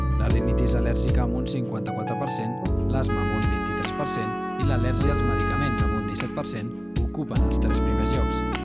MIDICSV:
0, 0, Header, 1, 5, 480
1, 0, Start_track
1, 0, Key_signature, 3, "minor"
1, 0, Tempo, 784314
1, 185, Time_signature, 6, 3, 24, 8
1, 5286, End_track
2, 0, Start_track
2, 0, Title_t, "Tenor saxophone"
2, 0, Program_c, 0, 66
2, 0, Note_on_c, 0, 62, 85
2, 159, Note_off_c, 0, 62, 0
2, 1891, Note_on_c, 0, 68, 96
2, 2334, Note_off_c, 0, 68, 0
2, 2360, Note_on_c, 0, 66, 94
2, 2838, Note_on_c, 0, 64, 80
2, 2847, Note_off_c, 0, 66, 0
2, 3075, Note_on_c, 0, 68, 92
2, 3085, Note_off_c, 0, 64, 0
2, 4031, Note_off_c, 0, 68, 0
2, 4707, Note_on_c, 0, 68, 65
2, 4747, Note_on_c, 0, 69, 98
2, 4756, Note_off_c, 0, 68, 0
2, 5221, Note_on_c, 0, 66, 92
2, 5231, Note_off_c, 0, 69, 0
2, 5286, Note_off_c, 0, 66, 0
2, 5286, End_track
3, 0, Start_track
3, 0, Title_t, "Tine electric piano"
3, 0, Program_c, 1, 4
3, 0, Control_c, 1, 64, 127
3, 0, Note_on_c, 1, 47, 61
3, 0, Note_on_c, 1, 50, 54
3, 0, Note_on_c, 1, 54, 59
3, 0, Note_on_c, 1, 64, 62
3, 0, Note_on_c, 1, 69, 49
3, 0, Note_on_c, 1, 73, 65
3, 152, Note_off_c, 1, 47, 0
3, 157, Note_off_c, 1, 54, 0
3, 161, Note_off_c, 1, 50, 0
3, 165, Note_off_c, 1, 64, 0
3, 165, Note_on_c, 1, 47, 63
3, 170, Note_off_c, 1, 69, 0
3, 175, Note_on_c, 1, 54, 62
3, 181, Note_on_c, 1, 62, 50
3, 192, Note_on_c, 1, 64, 56
3, 194, Note_off_c, 1, 73, 0
3, 200, Note_on_c, 1, 69, 59
3, 212, Note_on_c, 1, 71, 57
3, 238, Note_off_c, 1, 71, 0
3, 251, Note_on_c, 1, 73, 63
3, 1148, Note_on_c, 1, 78, 70
3, 1259, Note_off_c, 1, 78, 0
3, 1267, Note_on_c, 1, 80, 71
3, 1378, Note_off_c, 1, 80, 0
3, 1391, Note_on_c, 1, 81, 71
3, 1591, Note_off_c, 1, 47, 0
3, 1596, Note_off_c, 1, 54, 0
3, 1599, Note_off_c, 1, 62, 0
3, 1604, Note_off_c, 1, 64, 0
3, 1605, Note_on_c, 1, 54, 61
3, 1608, Note_off_c, 1, 69, 0
3, 1612, Note_off_c, 1, 81, 0
3, 1616, Note_on_c, 1, 61, 56
3, 1628, Note_on_c, 1, 64, 54
3, 1632, Control_c, 1, 64, 0
3, 1634, Note_off_c, 1, 73, 0
3, 1641, Note_on_c, 1, 68, 61
3, 1651, Note_on_c, 1, 57, 68
3, 1758, Control_c, 1, 64, 127
3, 3031, Note_off_c, 1, 54, 0
3, 3036, Note_off_c, 1, 61, 0
3, 3042, Note_off_c, 1, 64, 0
3, 3046, Note_on_c, 1, 54, 48
3, 3049, Note_off_c, 1, 68, 0
3, 3054, Note_off_c, 1, 57, 0
3, 3059, Note_on_c, 1, 61, 49
3, 3070, Note_on_c, 1, 64, 47
3, 3080, Note_on_c, 1, 68, 50
3, 3092, Note_on_c, 1, 57, 58
3, 4471, Note_off_c, 1, 54, 0
3, 4478, Note_off_c, 1, 61, 0
3, 4483, Note_off_c, 1, 64, 0
3, 4488, Note_off_c, 1, 68, 0
3, 4488, Note_on_c, 1, 47, 70
3, 4495, Note_off_c, 1, 57, 0
3, 4496, Note_on_c, 1, 54, 66
3, 4505, Note_on_c, 1, 61, 61
3, 4513, Control_c, 1, 64, 0
3, 4515, Note_on_c, 1, 62, 59
3, 4524, Note_on_c, 1, 64, 65
3, 4533, Note_on_c, 1, 57, 79
3, 4630, Control_c, 1, 64, 127
3, 5286, Note_off_c, 1, 47, 0
3, 5286, Note_off_c, 1, 54, 0
3, 5286, Note_off_c, 1, 57, 0
3, 5286, Note_off_c, 1, 61, 0
3, 5286, Note_off_c, 1, 62, 0
3, 5286, Note_off_c, 1, 64, 0
3, 5286, End_track
4, 0, Start_track
4, 0, Title_t, "Fingered electric bass"
4, 0, Program_c, 2, 33
4, 0, Note_on_c, 2, 36, 90
4, 163, Note_off_c, 2, 36, 0
4, 189, Note_on_c, 2, 35, 94
4, 883, Note_off_c, 2, 35, 0
4, 1629, Note_on_c, 2, 30, 91
4, 2803, Note_off_c, 2, 30, 0
4, 2831, Note_on_c, 2, 31, 68
4, 3045, Note_off_c, 2, 31, 0
4, 3069, Note_on_c, 2, 30, 91
4, 4267, Note_off_c, 2, 30, 0
4, 4267, Note_on_c, 2, 36, 74
4, 4483, Note_off_c, 2, 36, 0
4, 4507, Note_on_c, 2, 35, 83
4, 5286, Note_off_c, 2, 35, 0
4, 5286, End_track
5, 0, Start_track
5, 0, Title_t, "Drums"
5, 184, Note_on_c, 9, 42, 74
5, 185, Note_on_c, 9, 36, 114
5, 245, Note_off_c, 9, 42, 0
5, 246, Note_off_c, 9, 36, 0
5, 422, Note_on_c, 9, 42, 48
5, 483, Note_off_c, 9, 42, 0
5, 659, Note_on_c, 9, 42, 56
5, 669, Note_on_c, 9, 36, 79
5, 721, Note_off_c, 9, 42, 0
5, 730, Note_off_c, 9, 36, 0
5, 1625, Note_on_c, 9, 36, 97
5, 1625, Note_on_c, 9, 42, 59
5, 1686, Note_off_c, 9, 36, 0
5, 1686, Note_off_c, 9, 42, 0
5, 1864, Note_on_c, 9, 42, 39
5, 1925, Note_off_c, 9, 42, 0
5, 2094, Note_on_c, 9, 42, 67
5, 2107, Note_on_c, 9, 36, 72
5, 2155, Note_off_c, 9, 42, 0
5, 2168, Note_off_c, 9, 36, 0
5, 2341, Note_on_c, 9, 42, 54
5, 2354, Note_on_c, 9, 26, 96
5, 2402, Note_off_c, 9, 42, 0
5, 2415, Note_off_c, 9, 26, 0
5, 2590, Note_on_c, 9, 42, 40
5, 2651, Note_off_c, 9, 42, 0
5, 2823, Note_on_c, 9, 42, 64
5, 2884, Note_off_c, 9, 42, 0
5, 3064, Note_on_c, 9, 42, 57
5, 3065, Note_on_c, 9, 36, 90
5, 3126, Note_off_c, 9, 36, 0
5, 3126, Note_off_c, 9, 42, 0
5, 3302, Note_on_c, 9, 42, 43
5, 3363, Note_off_c, 9, 42, 0
5, 3538, Note_on_c, 9, 42, 70
5, 3548, Note_on_c, 9, 36, 80
5, 3599, Note_off_c, 9, 42, 0
5, 3609, Note_off_c, 9, 36, 0
5, 3783, Note_on_c, 9, 42, 56
5, 3796, Note_on_c, 9, 26, 91
5, 3844, Note_off_c, 9, 42, 0
5, 3857, Note_off_c, 9, 26, 0
5, 4029, Note_on_c, 9, 42, 42
5, 4090, Note_off_c, 9, 42, 0
5, 4259, Note_on_c, 9, 42, 69
5, 4263, Note_on_c, 9, 36, 68
5, 4320, Note_off_c, 9, 42, 0
5, 4324, Note_off_c, 9, 36, 0
5, 4500, Note_on_c, 9, 42, 64
5, 4504, Note_on_c, 9, 36, 103
5, 4562, Note_off_c, 9, 42, 0
5, 4565, Note_off_c, 9, 36, 0
5, 4740, Note_on_c, 9, 42, 42
5, 4801, Note_off_c, 9, 42, 0
5, 4974, Note_on_c, 9, 42, 67
5, 4986, Note_on_c, 9, 36, 76
5, 5035, Note_off_c, 9, 42, 0
5, 5048, Note_off_c, 9, 36, 0
5, 5219, Note_on_c, 9, 42, 54
5, 5232, Note_on_c, 9, 26, 103
5, 5280, Note_off_c, 9, 42, 0
5, 5286, Note_off_c, 9, 26, 0
5, 5286, End_track
0, 0, End_of_file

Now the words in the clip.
La rinitis al·lèrgica amb un 54%, l'asma amb un 23% i l'al·lèrgia als medicaments amb un 17% ocupen els tres primers llocs.